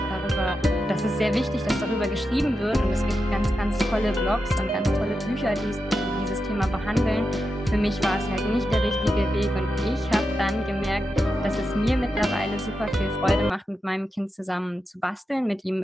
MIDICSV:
0, 0, Header, 1, 6, 480
1, 0, Start_track
1, 0, Key_signature, -3, "minor"
1, 0, Tempo, 701754
1, 444, Time_signature, 6, 3, 24, 8
1, 9233, End_track
2, 0, Start_track
2, 0, Title_t, "Clean electric guitar"
2, 0, Program_c, 0, 27
2, 0, Note_on_c, 0, 71, 82
2, 212, Note_off_c, 0, 71, 0
2, 215, Note_on_c, 0, 72, 90
2, 317, Note_off_c, 0, 72, 0
2, 325, Note_on_c, 0, 72, 84
2, 359, Note_off_c, 0, 72, 0
2, 444, Note_on_c, 0, 71, 76
2, 1138, Note_off_c, 0, 71, 0
2, 1168, Note_on_c, 0, 70, 64
2, 1680, Note_off_c, 0, 70, 0
2, 2609, Note_on_c, 0, 67, 73
2, 2851, Note_on_c, 0, 71, 68
2, 2855, Note_off_c, 0, 67, 0
2, 3084, Note_off_c, 0, 71, 0
2, 3087, Note_on_c, 0, 72, 84
2, 3205, Note_off_c, 0, 72, 0
2, 3208, Note_on_c, 0, 75, 89
2, 3326, Note_off_c, 0, 75, 0
2, 3326, Note_on_c, 0, 74, 80
2, 4051, Note_off_c, 0, 74, 0
2, 4054, Note_on_c, 0, 71, 66
2, 4563, Note_off_c, 0, 71, 0
2, 5498, Note_on_c, 0, 67, 72
2, 5732, Note_on_c, 0, 71, 81
2, 5739, Note_off_c, 0, 67, 0
2, 5969, Note_off_c, 0, 71, 0
2, 5972, Note_on_c, 0, 72, 92
2, 6087, Note_off_c, 0, 72, 0
2, 6095, Note_on_c, 0, 72, 85
2, 6216, Note_off_c, 0, 72, 0
2, 6216, Note_on_c, 0, 71, 80
2, 6943, Note_off_c, 0, 71, 0
2, 6945, Note_on_c, 0, 67, 64
2, 7447, Note_off_c, 0, 67, 0
2, 8324, Note_on_c, 0, 68, 54
2, 8367, Note_off_c, 0, 68, 0
2, 8374, Note_on_c, 0, 67, 66
2, 8804, Note_off_c, 0, 67, 0
2, 8807, Note_on_c, 0, 72, 55
2, 8849, Note_off_c, 0, 72, 0
2, 8852, Note_on_c, 0, 71, 88
2, 9094, Note_off_c, 0, 71, 0
2, 9101, Note_on_c, 0, 71, 84
2, 9176, Note_off_c, 0, 71, 0
2, 9176, Note_on_c, 0, 72, 84
2, 9233, Note_off_c, 0, 72, 0
2, 9233, End_track
3, 0, Start_track
3, 0, Title_t, "Upright piano"
3, 0, Program_c, 1, 0
3, 0, Control_c, 1, 64, 127
3, 0, Note_on_c, 1, 48, 55
3, 0, Note_on_c, 1, 60, 52
3, 0, Note_on_c, 1, 63, 50
3, 0, Note_on_c, 1, 67, 46
3, 0, Note_on_c, 1, 74, 56
3, 0, Note_on_c, 1, 75, 82
3, 284, Note_off_c, 1, 60, 0
3, 286, Note_off_c, 1, 63, 0
3, 289, Note_off_c, 1, 67, 0
3, 292, Note_off_c, 1, 74, 0
3, 430, Note_on_c, 1, 56, 61
3, 435, Note_on_c, 1, 50, 56
3, 435, Note_on_c, 1, 62, 58
3, 440, Note_on_c, 1, 63, 47
3, 441, Note_on_c, 1, 74, 74
3, 452, Control_c, 1, 64, 0
3, 455, Note_off_c, 1, 48, 0
3, 456, Note_off_c, 1, 75, 0
3, 485, Note_on_c, 1, 65, 64
3, 486, Note_off_c, 1, 63, 0
3, 572, Control_c, 1, 64, 127
3, 1005, Note_off_c, 1, 56, 0
3, 1007, Note_off_c, 1, 62, 0
3, 1010, Note_off_c, 1, 74, 0
3, 1032, Note_off_c, 1, 65, 0
3, 1133, Note_off_c, 1, 50, 0
3, 1145, Note_on_c, 1, 55, 48
3, 1151, Note_on_c, 1, 60, 49
3, 1153, Note_on_c, 1, 64, 49
3, 1154, Note_on_c, 1, 48, 46
3, 1164, Note_on_c, 1, 70, 50
3, 1172, Control_c, 1, 64, 0
3, 1308, Control_c, 1, 64, 127
3, 1722, Note_off_c, 1, 55, 0
3, 1725, Note_off_c, 1, 60, 0
3, 1726, Note_off_c, 1, 64, 0
3, 1732, Note_off_c, 1, 70, 0
3, 1853, Note_off_c, 1, 48, 0
3, 1865, Note_on_c, 1, 56, 82
3, 1869, Note_on_c, 1, 60, 71
3, 1873, Note_on_c, 1, 65, 67
3, 1883, Note_on_c, 1, 72, 95
3, 1893, Control_c, 1, 64, 0
3, 2005, Control_c, 1, 64, 127
3, 2442, Note_off_c, 1, 56, 0
3, 2445, Note_off_c, 1, 60, 0
3, 2446, Note_off_c, 1, 65, 0
3, 2451, Note_off_c, 1, 72, 0
3, 2590, Note_on_c, 1, 56, 50
3, 2594, Note_on_c, 1, 60, 46
3, 2599, Note_on_c, 1, 65, 48
3, 2605, Note_on_c, 1, 71, 56
3, 3165, Note_off_c, 1, 56, 0
3, 3167, Note_off_c, 1, 60, 0
3, 3170, Note_off_c, 1, 65, 0
3, 3173, Note_off_c, 1, 71, 0
3, 3316, Note_on_c, 1, 59, 58
3, 3321, Note_on_c, 1, 43, 52
3, 3321, Note_on_c, 1, 62, 59
3, 3328, Note_on_c, 1, 67, 59
3, 3332, Note_on_c, 1, 72, 56
3, 3334, Control_c, 1, 64, 0
3, 3373, Note_on_c, 1, 74, 77
3, 3374, Note_off_c, 1, 72, 0
3, 3452, Control_c, 1, 64, 127
3, 3888, Note_off_c, 1, 59, 0
3, 3891, Note_off_c, 1, 62, 0
3, 3894, Note_off_c, 1, 67, 0
3, 3917, Note_off_c, 1, 74, 0
3, 4016, Note_off_c, 1, 43, 0
3, 4039, Note_on_c, 1, 59, 50
3, 4040, Note_on_c, 1, 62, 47
3, 4046, Note_on_c, 1, 67, 44
3, 4053, Note_on_c, 1, 77, 54
3, 4609, Note_off_c, 1, 59, 0
3, 4610, Note_off_c, 1, 62, 0
3, 4613, Note_off_c, 1, 67, 0
3, 4616, Note_off_c, 1, 77, 0
3, 4753, Note_on_c, 1, 59, 69
3, 4757, Note_on_c, 1, 62, 68
3, 4761, Note_on_c, 1, 43, 58
3, 4764, Note_on_c, 1, 67, 70
3, 4769, Note_on_c, 1, 71, 83
3, 5326, Note_off_c, 1, 59, 0
3, 5328, Note_off_c, 1, 62, 0
3, 5332, Note_off_c, 1, 67, 0
3, 5334, Note_off_c, 1, 71, 0
3, 5456, Note_off_c, 1, 43, 0
3, 5473, Note_on_c, 1, 56, 42
3, 5475, Note_on_c, 1, 62, 46
3, 5484, Note_on_c, 1, 67, 44
3, 5491, Note_on_c, 1, 77, 55
3, 5518, Note_on_c, 1, 59, 51
3, 5524, Note_off_c, 1, 56, 0
3, 6047, Note_off_c, 1, 62, 0
3, 6052, Note_off_c, 1, 67, 0
3, 6055, Note_off_c, 1, 77, 0
3, 6069, Note_off_c, 1, 59, 0
3, 6192, Note_on_c, 1, 60, 61
3, 6198, Note_on_c, 1, 63, 67
3, 6202, Note_on_c, 1, 48, 54
3, 6205, Note_on_c, 1, 67, 60
3, 6206, Note_on_c, 1, 75, 67
3, 6215, Control_c, 1, 64, 0
3, 6315, Control_c, 1, 64, 127
3, 6765, Note_off_c, 1, 60, 0
3, 6768, Note_off_c, 1, 63, 0
3, 6772, Note_off_c, 1, 67, 0
3, 6772, Note_off_c, 1, 75, 0
3, 6896, Note_off_c, 1, 48, 0
3, 6916, Note_on_c, 1, 60, 55
3, 6921, Note_on_c, 1, 63, 46
3, 6928, Note_on_c, 1, 67, 47
3, 6933, Note_on_c, 1, 73, 47
3, 6973, Note_off_c, 1, 73, 0
3, 6980, Note_on_c, 1, 74, 58
3, 7487, Note_off_c, 1, 60, 0
3, 7489, Note_off_c, 1, 63, 0
3, 7493, Note_off_c, 1, 67, 0
3, 7518, Note_off_c, 1, 74, 0
3, 7633, Note_on_c, 1, 60, 84
3, 7640, Note_on_c, 1, 63, 78
3, 7641, Note_on_c, 1, 43, 65
3, 7647, Note_on_c, 1, 67, 74
3, 7648, Note_on_c, 1, 74, 63
3, 7654, Control_c, 1, 64, 0
3, 7690, Note_off_c, 1, 74, 0
3, 7694, Note_on_c, 1, 75, 88
3, 7766, Control_c, 1, 64, 127
3, 8205, Note_off_c, 1, 60, 0
3, 8208, Note_off_c, 1, 63, 0
3, 8212, Note_off_c, 1, 67, 0
3, 8235, Note_off_c, 1, 75, 0
3, 8335, Note_off_c, 1, 43, 0
3, 8354, Note_on_c, 1, 56, 44
3, 8358, Note_on_c, 1, 65, 50
3, 8365, Note_on_c, 1, 67, 47
3, 8367, Note_on_c, 1, 43, 53
3, 8371, Note_on_c, 1, 74, 54
3, 8372, Control_c, 1, 64, 0
3, 8400, Note_on_c, 1, 59, 56
3, 8403, Note_off_c, 1, 56, 0
3, 8510, Control_c, 1, 64, 127
3, 8927, Note_off_c, 1, 65, 0
3, 8930, Note_off_c, 1, 67, 0
3, 8933, Note_off_c, 1, 74, 0
3, 8948, Note_off_c, 1, 59, 0
3, 9057, Note_off_c, 1, 43, 0
3, 9068, Note_on_c, 1, 60, 65
3, 9074, Note_on_c, 1, 44, 60
3, 9076, Note_on_c, 1, 63, 63
3, 9083, Note_on_c, 1, 68, 61
3, 9085, Note_on_c, 1, 75, 81
3, 9093, Control_c, 1, 64, 0
3, 9197, Control_c, 1, 64, 127
3, 9233, Note_off_c, 1, 44, 0
3, 9233, Note_off_c, 1, 60, 0
3, 9233, Note_off_c, 1, 63, 0
3, 9233, Note_off_c, 1, 68, 0
3, 9233, Note_off_c, 1, 75, 0
3, 9233, End_track
4, 0, Start_track
4, 0, Title_t, "Tonewheel organ"
4, 0, Program_c, 2, 16
4, 0, Note_on_c, 2, 51, 52
4, 0, Note_on_c, 2, 55, 55
4, 0, Note_on_c, 2, 60, 54
4, 0, Note_on_c, 2, 67, 65
4, 415, Note_off_c, 2, 60, 0
4, 416, Note_off_c, 2, 67, 0
4, 417, Note_off_c, 2, 55, 0
4, 418, Note_off_c, 2, 51, 0
4, 446, Note_on_c, 2, 62, 49
4, 448, Note_on_c, 2, 53, 54
4, 451, Note_on_c, 2, 56, 48
4, 453, Note_on_c, 2, 67, 41
4, 493, Note_off_c, 2, 67, 0
4, 495, Note_on_c, 2, 68, 49
4, 1166, Note_off_c, 2, 62, 0
4, 1166, Note_on_c, 2, 67, 52
4, 1167, Note_off_c, 2, 53, 0
4, 1167, Note_on_c, 2, 60, 49
4, 1168, Note_off_c, 2, 56, 0
4, 1168, Note_on_c, 2, 52, 55
4, 1168, Note_on_c, 2, 58, 46
4, 1191, Note_off_c, 2, 68, 0
4, 1886, Note_off_c, 2, 67, 0
4, 1887, Note_off_c, 2, 52, 0
4, 1887, Note_off_c, 2, 58, 0
4, 1887, Note_off_c, 2, 60, 0
4, 1894, Note_on_c, 2, 53, 54
4, 1896, Note_on_c, 2, 56, 53
4, 1898, Note_on_c, 2, 67, 58
4, 1902, Note_on_c, 2, 60, 57
4, 1936, Note_off_c, 2, 67, 0
4, 1951, Note_on_c, 2, 65, 73
4, 3303, Note_off_c, 2, 53, 0
4, 3304, Note_off_c, 2, 56, 0
4, 3307, Note_off_c, 2, 60, 0
4, 3329, Note_on_c, 2, 50, 51
4, 3330, Note_on_c, 2, 59, 46
4, 3331, Note_on_c, 2, 55, 47
4, 3332, Note_off_c, 2, 65, 0
4, 3336, Note_on_c, 2, 67, 57
4, 6179, Note_off_c, 2, 50, 0
4, 6180, Note_off_c, 2, 59, 0
4, 6181, Note_off_c, 2, 55, 0
4, 6183, Note_off_c, 2, 67, 0
4, 6189, Note_on_c, 2, 60, 45
4, 6193, Note_on_c, 2, 67, 58
4, 6198, Note_on_c, 2, 51, 57
4, 6198, Note_on_c, 2, 55, 49
4, 7609, Note_off_c, 2, 60, 0
4, 7611, Note_off_c, 2, 67, 0
4, 7613, Note_off_c, 2, 51, 0
4, 7613, Note_off_c, 2, 55, 0
4, 7640, Note_on_c, 2, 60, 58
4, 7641, Note_on_c, 2, 67, 70
4, 7644, Note_on_c, 2, 51, 63
4, 7645, Note_on_c, 2, 55, 52
4, 8356, Note_off_c, 2, 55, 0
4, 8361, Note_off_c, 2, 60, 0
4, 8362, Note_off_c, 2, 67, 0
4, 8363, Note_on_c, 2, 65, 59
4, 8364, Note_off_c, 2, 51, 0
4, 8364, Note_on_c, 2, 55, 46
4, 8366, Note_on_c, 2, 58, 41
4, 8369, Note_on_c, 2, 50, 53
4, 8409, Note_off_c, 2, 58, 0
4, 8409, Note_on_c, 2, 59, 53
4, 9082, Note_off_c, 2, 65, 0
4, 9083, Note_off_c, 2, 55, 0
4, 9085, Note_off_c, 2, 50, 0
4, 9093, Note_off_c, 2, 59, 0
4, 9093, Note_on_c, 2, 51, 52
4, 9095, Note_on_c, 2, 56, 51
4, 9099, Note_on_c, 2, 68, 56
4, 9101, Note_on_c, 2, 59, 38
4, 9136, Note_off_c, 2, 59, 0
4, 9137, Note_on_c, 2, 60, 44
4, 9233, Note_off_c, 2, 51, 0
4, 9233, Note_off_c, 2, 56, 0
4, 9233, Note_off_c, 2, 60, 0
4, 9233, Note_off_c, 2, 68, 0
4, 9233, End_track
5, 0, Start_track
5, 0, Title_t, "Upright bass"
5, 0, Program_c, 3, 32
5, 0, Note_on_c, 3, 36, 82
5, 173, Note_off_c, 3, 36, 0
5, 202, Note_on_c, 3, 36, 57
5, 424, Note_off_c, 3, 36, 0
5, 438, Note_on_c, 3, 38, 87
5, 1135, Note_off_c, 3, 38, 0
5, 1160, Note_on_c, 3, 36, 86
5, 1616, Note_off_c, 3, 36, 0
5, 1643, Note_on_c, 3, 31, 74
5, 1865, Note_off_c, 3, 31, 0
5, 1883, Note_on_c, 3, 29, 81
5, 3058, Note_off_c, 3, 29, 0
5, 3083, Note_on_c, 3, 29, 60
5, 3305, Note_off_c, 3, 29, 0
5, 3321, Note_on_c, 3, 31, 83
5, 4496, Note_off_c, 3, 31, 0
5, 4529, Note_on_c, 3, 29, 60
5, 4749, Note_off_c, 3, 29, 0
5, 4765, Note_on_c, 3, 31, 80
5, 5938, Note_off_c, 3, 31, 0
5, 5965, Note_on_c, 3, 35, 57
5, 6186, Note_off_c, 3, 35, 0
5, 6203, Note_on_c, 3, 36, 88
5, 7376, Note_off_c, 3, 36, 0
5, 7400, Note_on_c, 3, 29, 58
5, 7623, Note_off_c, 3, 29, 0
5, 7645, Note_on_c, 3, 31, 87
5, 8336, Note_off_c, 3, 31, 0
5, 8359, Note_on_c, 3, 31, 87
5, 8813, Note_off_c, 3, 31, 0
5, 8846, Note_on_c, 3, 31, 63
5, 9065, Note_off_c, 3, 31, 0
5, 9087, Note_on_c, 3, 32, 93
5, 9233, Note_off_c, 3, 32, 0
5, 9233, End_track
6, 0, Start_track
6, 0, Title_t, "Drums"
6, 201, Note_on_c, 9, 36, 78
6, 202, Note_on_c, 9, 42, 45
6, 269, Note_off_c, 9, 36, 0
6, 270, Note_off_c, 9, 42, 0
6, 437, Note_on_c, 9, 42, 65
6, 439, Note_on_c, 9, 36, 83
6, 505, Note_off_c, 9, 42, 0
6, 508, Note_off_c, 9, 36, 0
6, 675, Note_on_c, 9, 42, 47
6, 744, Note_off_c, 9, 42, 0
6, 911, Note_on_c, 9, 42, 40
6, 918, Note_on_c, 9, 38, 29
6, 980, Note_off_c, 9, 42, 0
6, 986, Note_off_c, 9, 38, 0
6, 1157, Note_on_c, 9, 42, 63
6, 1165, Note_on_c, 9, 38, 84
6, 1226, Note_off_c, 9, 42, 0
6, 1233, Note_off_c, 9, 38, 0
6, 1396, Note_on_c, 9, 42, 41
6, 1465, Note_off_c, 9, 42, 0
6, 1641, Note_on_c, 9, 42, 41
6, 1710, Note_off_c, 9, 42, 0
6, 1879, Note_on_c, 9, 42, 66
6, 1881, Note_on_c, 9, 36, 83
6, 1947, Note_off_c, 9, 42, 0
6, 1950, Note_off_c, 9, 36, 0
6, 2124, Note_on_c, 9, 42, 47
6, 2130, Note_on_c, 9, 38, 29
6, 2192, Note_off_c, 9, 42, 0
6, 2199, Note_off_c, 9, 38, 0
6, 2354, Note_on_c, 9, 42, 40
6, 2362, Note_on_c, 9, 36, 76
6, 2422, Note_off_c, 9, 42, 0
6, 2431, Note_off_c, 9, 36, 0
6, 2597, Note_on_c, 9, 42, 68
6, 2604, Note_on_c, 9, 38, 85
6, 2665, Note_off_c, 9, 42, 0
6, 2672, Note_off_c, 9, 38, 0
6, 2835, Note_on_c, 9, 42, 41
6, 2903, Note_off_c, 9, 42, 0
6, 3083, Note_on_c, 9, 36, 71
6, 3083, Note_on_c, 9, 42, 44
6, 3151, Note_off_c, 9, 36, 0
6, 3151, Note_off_c, 9, 42, 0
6, 3316, Note_on_c, 9, 42, 62
6, 3322, Note_on_c, 9, 36, 85
6, 3385, Note_off_c, 9, 42, 0
6, 3390, Note_off_c, 9, 36, 0
6, 3560, Note_on_c, 9, 42, 46
6, 3628, Note_off_c, 9, 42, 0
6, 3801, Note_on_c, 9, 42, 37
6, 3808, Note_on_c, 9, 38, 29
6, 3869, Note_off_c, 9, 42, 0
6, 3876, Note_off_c, 9, 38, 0
6, 4044, Note_on_c, 9, 42, 73
6, 4051, Note_on_c, 9, 38, 90
6, 4112, Note_off_c, 9, 42, 0
6, 4119, Note_off_c, 9, 38, 0
6, 4289, Note_on_c, 9, 42, 41
6, 4358, Note_off_c, 9, 42, 0
6, 4527, Note_on_c, 9, 36, 65
6, 4535, Note_on_c, 9, 42, 43
6, 4596, Note_off_c, 9, 36, 0
6, 4603, Note_off_c, 9, 42, 0
6, 4765, Note_on_c, 9, 36, 87
6, 4767, Note_on_c, 9, 42, 66
6, 4834, Note_off_c, 9, 36, 0
6, 4836, Note_off_c, 9, 42, 0
6, 5012, Note_on_c, 9, 42, 48
6, 5019, Note_on_c, 9, 38, 32
6, 5081, Note_off_c, 9, 42, 0
6, 5087, Note_off_c, 9, 38, 0
6, 5244, Note_on_c, 9, 42, 44
6, 5246, Note_on_c, 9, 36, 74
6, 5312, Note_off_c, 9, 42, 0
6, 5315, Note_off_c, 9, 36, 0
6, 5487, Note_on_c, 9, 42, 72
6, 5495, Note_on_c, 9, 38, 91
6, 5556, Note_off_c, 9, 42, 0
6, 5563, Note_off_c, 9, 38, 0
6, 5731, Note_on_c, 9, 42, 50
6, 5800, Note_off_c, 9, 42, 0
6, 5968, Note_on_c, 9, 36, 77
6, 5974, Note_on_c, 9, 42, 41
6, 6036, Note_off_c, 9, 36, 0
6, 6042, Note_off_c, 9, 42, 0
6, 6204, Note_on_c, 9, 42, 64
6, 6206, Note_on_c, 9, 36, 90
6, 6273, Note_off_c, 9, 42, 0
6, 6274, Note_off_c, 9, 36, 0
6, 6447, Note_on_c, 9, 42, 44
6, 6515, Note_off_c, 9, 42, 0
6, 6686, Note_on_c, 9, 42, 38
6, 6693, Note_on_c, 9, 38, 29
6, 6754, Note_off_c, 9, 42, 0
6, 6761, Note_off_c, 9, 38, 0
6, 6927, Note_on_c, 9, 42, 80
6, 6934, Note_on_c, 9, 38, 91
6, 6995, Note_off_c, 9, 42, 0
6, 7002, Note_off_c, 9, 38, 0
6, 7174, Note_on_c, 9, 42, 46
6, 7242, Note_off_c, 9, 42, 0
6, 7417, Note_on_c, 9, 42, 40
6, 7485, Note_off_c, 9, 42, 0
6, 7647, Note_on_c, 9, 36, 94
6, 7651, Note_on_c, 9, 42, 64
6, 7716, Note_off_c, 9, 36, 0
6, 7719, Note_off_c, 9, 42, 0
6, 7887, Note_on_c, 9, 42, 42
6, 7894, Note_on_c, 9, 38, 31
6, 7956, Note_off_c, 9, 42, 0
6, 7962, Note_off_c, 9, 38, 0
6, 8120, Note_on_c, 9, 42, 39
6, 8126, Note_on_c, 9, 36, 75
6, 8188, Note_off_c, 9, 42, 0
6, 8194, Note_off_c, 9, 36, 0
6, 8366, Note_on_c, 9, 42, 75
6, 8373, Note_on_c, 9, 38, 103
6, 8434, Note_off_c, 9, 42, 0
6, 8441, Note_off_c, 9, 38, 0
6, 8611, Note_on_c, 9, 42, 45
6, 8680, Note_off_c, 9, 42, 0
6, 8846, Note_on_c, 9, 36, 72
6, 8851, Note_on_c, 9, 42, 45
6, 8915, Note_off_c, 9, 36, 0
6, 8919, Note_off_c, 9, 42, 0
6, 9085, Note_on_c, 9, 36, 93
6, 9085, Note_on_c, 9, 42, 66
6, 9154, Note_off_c, 9, 36, 0
6, 9154, Note_off_c, 9, 42, 0
6, 9233, End_track
0, 0, End_of_file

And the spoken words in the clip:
Darüber das ist sehr wichtig, dass darüber geschrieben wird und es gibt ganz, ganz tolle Blogs und ganz tolle Bücher, die, die dieses Thema behandeln. Für mich war es halt nicht der richtige Weg und ich habe dann gemerkt, dass es mir mittlerweile super viel Freude macht, mit meinem Kind zusammen zu basteln, mit ihm